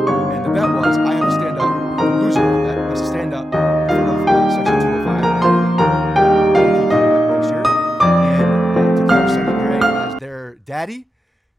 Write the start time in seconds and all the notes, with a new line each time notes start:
0.07 G1 C#5 C#6
0.46 D#3 A#3 D#4
0.63 D#5 D#6
0.83 D#3 A#3 D#4 F5 F6
1.21 G#1 D#5 D#6
1.60 D#3 C4 D#4 C5 C6
1.98 D#3 C4 D#4 A#4 A#5
2.36 D#2 G#4 G#5
2.76 C4 D#4
3.52 D#2 D#4 D#5
3.89 G3 A#3 D#4 F4 F5
4.27 G3 A#3 D#4 G4 G5
4.66 D2 G#4 G#5
5.05 F3 A#3 F4
5.23 A#4 A#5
5.42 F3 A#3 F4 C5 C6
5.78 D#2 A#4 A#5
6.16 G3 A#3 D#4 G4 G5
6.55 G3 A#3 D#4 F4 F5
6.90 A#2 D#4 D#5
7.29 A#3 D#4
7.65 D#5 D#6
8.00 F2 D5 D6
8.39 F3 A3 C4
8.76 F3 A3 C4
9.09 C2 F5 F6
9.47 A3 C4
9.81 F5 F6